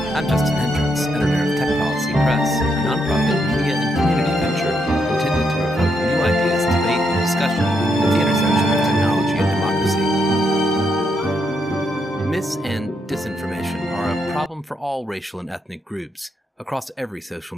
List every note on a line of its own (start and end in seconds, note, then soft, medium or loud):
0.00 0.25 F2 medium
0.00 0.33 F2 medium
0.00 0.33 C3 medium
0.00 0.06 A3 medium
0.00 2.12 A3 medium
0.00 0.26 C4 medium
0.00 0.31 C4 medium
0.00 0.33 C4 medium
0.00 0.31 A4 medium
0.00 0.33 C5 medium
0.00 3.52 C6 medium
0.06 0.29 G3 medium
0.06 0.29 A3 medium
0.06 0.30 G5 medium
0.06 0.29 G6 loud
0.28 2.10 D2 medium
0.28 0.39 D2 medium
0.28 1.64 D3 loud
0.28 2.14 D3 medium
0.28 0.98 F#3 medium
0.28 0.37 A3 medium
0.28 0.64 A3 medium
0.28 3.97 D4 medium
0.28 0.37 A4 medium
0.28 0.98 F#5 loud
0.28 1.24 F#5 medium
0.28 0.72 A5 medium
0.28 0.97 F#6 loud
0.50 0.88 D4 medium
0.73 0.84 D2 medium
0.73 1.11 A3 medium
0.73 0.82 A3 medium
0.73 0.82 A4 medium
0.97 1.21 D#3 medium
0.97 1.35 A4 medium
0.97 1.21 D#5 medium
0.97 1.21 D#6 loud
1.20 1.30 D2 medium
1.20 1.44 F#3 medium
1.20 1.28 A3 medium
1.20 1.58 D4 medium
1.20 1.28 A4 medium
1.20 1.45 F#5 medium
1.20 2.14 A5 loud
1.20 1.45 F#6 loud
1.44 1.68 G3 medium
1.44 1.82 A4 medium
1.44 1.68 G5 medium
1.44 1.69 G6 loud
1.68 1.77 D2 medium
1.68 1.76 A3 medium
1.68 1.92 A3 loud
1.68 2.05 D4 medium
1.68 1.76 A4 medium
1.68 1.92 A5 loud
1.68 1.92 A6 loud
1.92 2.15 A3 medium
1.92 2.15 C4 medium
1.92 2.15 C6 medium
1.92 2.15 C7 loud
2.13 3.93 D2 medium
2.13 2.23 D2 medium
2.13 3.48 D3 loud
2.13 4.01 D3 medium
2.13 2.22 G3 medium
2.13 5.77 G3 medium
2.13 2.49 A3 medium
2.13 3.07 A#3 loud
2.13 2.22 G4 medium
2.13 2.57 G5 medium
2.13 2.62 A#5 loud
2.13 3.07 A#5 loud
2.13 3.05 A#6 loud
2.38 4.00 A#3 medium
2.38 2.75 D4 medium
2.61 2.69 D2 medium
2.61 2.98 A#3 medium
2.61 2.69 A#3 medium
2.61 2.70 G4 medium
2.61 4.41 G4 medium
2.61 3.09 G5 medium
2.83 3.20 G4 medium
2.83 3.73 A4 medium
3.07 3.15 D2 medium
3.07 3.29 A3 loud
3.07 3.16 A3 medium
3.07 3.43 D4 medium
3.07 3.15 G4 medium
3.07 3.51 G5 medium
3.07 3.97 A5 loud
3.07 3.29 A5 loud
3.07 3.29 A6 loud
3.29 3.52 F3 medium
3.29 3.65 G4 medium
3.29 3.52 F5 medium
3.29 4.00 A5 medium
3.29 3.52 F6 loud
3.52 3.60 D2 medium
3.52 3.97 G3 loud
3.52 3.60 A3 medium
3.52 3.87 D4 medium
3.52 3.60 G4 medium
3.52 4.87 G5 medium
3.52 3.97 G5 loud
3.52 3.97 G6 loud
3.73 3.96 A3 medium
3.73 4.00 A4 medium
3.95 5.73 D#2 medium
3.95 4.05 D#2 medium
3.95 5.81 D#3 medium
3.95 4.87 F3 loud
3.95 4.30 C4 medium
3.95 7.43 C4 medium
3.95 4.05 C4 medium
3.95 4.06 G4 medium
3.95 4.87 F5 loud
3.95 5.76 G5 loud
3.95 4.39 G5 medium
3.95 4.88 F6 loud
4.19 7.62 C4 medium
4.19 4.55 D4 medium
4.41 4.51 D#2 medium
4.41 4.78 C4 medium
4.41 4.50 C4 medium
4.41 5.81 G4 medium
4.41 4.51 G4 medium
4.64 5.01 G4 medium
4.64 5.55 C5 medium
4.87 4.96 D#2 medium
4.87 5.78 D#3 loud
4.87 4.95 C4 medium
4.87 5.24 D#4 medium
4.87 4.95 G4 medium
4.87 5.78 D#5 medium
4.87 5.32 G5 medium
4.87 5.78 D#6 loud
5.09 5.46 G4 medium
5.09 7.62 C6 medium
5.32 5.41 D#2 medium
5.32 5.41 C4 medium
5.32 5.68 D#4 medium
5.32 5.41 G4 medium
5.56 5.78 C4 medium
5.56 7.62 C5 medium
5.77 7.54 F2 medium
5.77 5.86 F2 loud
5.77 7.55 F3 loud
5.77 7.62 F3 medium
5.77 7.43 A3 medium
5.77 5.86 A3 medium
5.77 7.58 C4 medium
5.77 5.86 F4 medium
5.77 7.55 F5 loud
5.77 6.69 A5 loud
5.77 7.54 A5 medium
5.77 7.54 F6 loud
6.01 6.36 C4 medium
6.22 6.32 F2 medium
6.22 6.59 A3 medium
6.22 6.31 A3 medium
6.22 6.31 F4 medium
6.22 7.62 F4 medium
6.44 6.81 F4 medium
6.68 6.76 F2 medium
6.68 6.77 A3 medium
6.68 7.04 C4 medium
6.68 6.77 F4 medium
6.68 7.13 F5 medium
6.68 7.15 A#5 loud
6.89 7.26 F4 medium
7.12 7.23 F2 medium
7.12 7.22 A3 medium
7.12 7.49 C4 medium
7.12 7.22 F4 medium
7.12 7.62 F5 medium
7.12 7.62 A5 loud
7.35 7.58 A3 medium
7.35 9.41 G4 medium
7.57 9.33 G2 medium
7.57 8.88 G2 loud
7.57 7.66 G2 medium
7.57 9.36 G2 medium
7.57 11.20 A#2 medium
7.57 9.37 A3 loud
7.57 7.67 A3 medium
7.57 9.36 D4 loud
7.57 7.67 D4 medium
7.57 9.34 D4 loud
7.57 9.37 A5 loud
7.57 9.34 A#5 medium
7.57 9.37 A6 loud
7.61 7.91 G5 loud
7.80 8.16 A#2 medium
7.80 9.41 D3 medium
8.03 8.12 G2 medium
8.03 11.27 G3 medium
8.03 8.39 G3 medium
8.03 8.12 A3 medium
8.03 8.12 D4 medium
8.03 8.50 F5 medium
8.25 8.61 D4 medium
8.25 9.14 D4 medium
8.47 8.55 G2 medium
8.47 8.83 A#2 medium
8.47 8.56 A3 medium
8.47 8.56 D4 medium
8.47 8.93 G5 loud
8.70 9.07 D4 medium
8.70 9.41 D5 medium
8.92 9.01 G2 medium
8.92 9.29 A#2 medium
8.92 9.01 A3 medium
8.92 9.01 D4 medium
8.92 9.37 A5 medium
9.16 9.38 G3 medium
9.36 11.22 G2 medium
9.36 9.46 G2 medium
9.36 11.19 G2 medium
9.36 11.23 G3 loud
9.36 9.46 A#3 medium
9.36 9.46 D#4 medium
9.36 11.19 D#4 medium
9.36 12.76 G4 medium
9.36 11.19 G5 loud
9.36 11.19 A#5 medium
9.36 9.99 A#5 loud
9.36 11.19 G6 loud
9.61 11.27 D#3 medium
9.61 9.97 A#3 medium
9.82 9.90 G2 medium
9.82 10.20 G3 medium
9.82 9.90 A#3 medium
9.82 11.27 A#3 medium
9.82 9.91 D#4 medium
10.05 10.42 D#4 medium
10.05 13.15 G4 medium
10.28 10.37 G2 medium
10.28 10.36 A#3 medium
10.28 10.66 A#3 medium
10.28 10.37 D#4 medium
10.28 10.74 A#4 medium
10.28 11.26 D#5 medium
10.52 10.90 D#4 medium
10.52 13.15 G5 medium
10.75 10.84 G2 medium
10.75 10.83 A#3 medium
10.75 11.13 A#3 medium
10.75 10.83 D#4 medium
10.75 11.26 A#4 medium
11.00 11.23 G3 medium
11.21 11.30 G2 medium
11.21 13.15 G2 medium
11.21 13.08 G2 medium
11.21 12.61 D3 medium
11.21 11.30 C4 medium
11.21 12.76 C4 medium
11.21 12.74 D#4 medium
11.21 11.30 G4 medium
11.21 12.65 G5 medium
11.21 12.78 C6 medium
11.21 12.64 D6 medium
11.26 12.66 D5 medium
11.46 13.15 C3 medium
11.46 11.85 C4 medium
11.69 11.77 G2 medium
11.69 12.08 G3 medium
11.69 13.56 C4 medium
11.69 11.78 C4 medium
11.69 11.78 G4 medium
11.95 12.17 C4 soft
12.16 12.24 G2 medium
12.16 12.26 C4 medium
12.16 12.55 C4 soft
12.16 12.26 G4 medium
12.16 12.62 C5 medium
12.39 12.79 D#4 medium
12.39 13.14 D#5 medium
12.64 12.72 G2 medium
12.64 12.72 C4 medium
12.64 13.02 C4 medium
12.64 12.72 D#4 medium
12.64 14.03 C5 medium
12.88 13.11 G3 soft
12.88 13.15 D#4 medium
13.10 14.46 F2 medium
13.10 13.19 F2 medium
13.10 14.46 F3 medium
13.10 14.46 A3 medium
13.10 13.19 A3 medium
13.10 14.46 C4 medium
13.10 13.19 F4 medium
13.10 14.46 F5 medium
13.10 13.61 A5 medium
13.10 14.46 A5 medium
13.10 14.46 F6 medium
13.34 14.46 C3 soft
13.34 13.72 C4 soft
13.57 13.66 F2 medium
13.57 13.94 A3 soft
13.57 13.66 A3 soft
13.57 14.46 C4 soft
13.57 13.65 F4 medium
13.57 14.08 A#5 medium
13.81 14.46 F4 soft
13.81 14.18 F4 soft
14.03 14.12 F2 medium
14.03 14.13 A3 medium
14.03 14.40 C4 medium
14.03 14.12 F4 medium
14.03 14.46 C5 medium
14.03 14.46 A5 medium
14.27 14.46 F4 soft
14.27 14.46 F5 soft